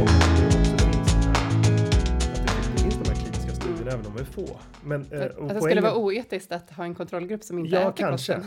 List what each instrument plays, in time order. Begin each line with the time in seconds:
Already playing: steel-string acoustic guitar A2 E3 G#3 E4, analog synth pad A2 E3 G#4
0.07 sub bass E2, steel-string acoustic guitar C#4, clap, cabasa
0.22 steel-string acoustic guitar G#3, clap, closed hi-hat, cabasa
0.36 closed hi-hat, cabasa
0.50 sub bass A1, steel-string acoustic guitar E4, kick, cabasa
0.64 closed hi-hat, cabasa
0.78 sub bass A1, steel-string acoustic guitar E3, kick, closed hi-hat, mid tom, cabasa
0.93 closed hi-hat
1.07 sub bass A1, steel-string acoustic guitar C#4, kick, cabasa
1.22 cabasa
1.35 clap, closed hi-hat, cabasa
1.50 sub bass A2, cabasa
1.63 steel-string acoustic guitar G#3, mid tom, cabasa
1.77 closed hi-hat, cabasa
1.85 cabasa
1.92 sub bass B1, steel-string acoustic guitar B2, analog synth pad B2, kick, closed hi-hat, cabasa
1.99 cabasa
2.06 closed hi-hat
2.20 analog synth pad F#3, steel-string acoustic guitar B3, cabasa
2.35 sub bass F#1, cabasa
2.45 steel-string acoustic guitar A3, analog synth pad E4, clap, closed hi-hat, mid tom
2.49 cabasa
2.62 closed hi-hat, cabasa
2.77 sub bass B1, steel-string acoustic guitar F#4, analog synth pad A4, kick, cabasa
2.91 closed hi-hat, cabasa
3.05 sub bass B1, steel-string acoustic guitar E3, kick, closed hi-hat, cabasa
3.15 cabasa
3.20 closed hi-hat
3.25 cabasa
3.33 sub bass B1, steel-string acoustic guitar B3, mid tom, cabasa
3.48 cabasa
3.62 steel-string acoustic guitar F#4, clap, closed hi-hat, cabasa
3.76 sub bass F#1, cabasa
3.89 steel-string acoustic guitar A3, cabasa
4.04 closed hi-hat, cabasa
4.18 sub bass B1, steel-string acoustic guitar B2, kick, closed hi-hat, mid tom, cabasa
4.32 closed hi-hat
4.39 closed hi-hat
4.46 steel-string acoustic guitar B3, closed hi-hat, cabasa
4.53 closed hi-hat
4.60 sub bass F#1, clap, closed hi-hat, cabasa
4.63 cabasa
4.66 cabasa
4.70 cabasa
4.73 steel-string acoustic guitar A3, clap, closed hi-hat, cabasa
4.75 cabasa
4.89 closed hi-hat, cabasa
5.03 sub bass B1, steel-string acoustic guitar F#4, kick, cabasa
5.17 closed hi-hat, cabasa
5.31 sub bass B1, steel-string acoustic guitar E3, kick, closed hi-hat, cabasa
5.45 closed hi-hat
5.59 sub bass B1, steel-string acoustic guitar B3, kick, cabasa
5.74 cabasa
5.81 cabasa
5.88 steel-string acoustic guitar F#4, clap, closed hi-hat, mid tom, cabasa
5.96 cabasa
6.01 sub bass B1, cabasa
6.16 steel-string acoustic guitar A3, closed hi-hat, cabasa
6.31 closed hi-hat, cabasa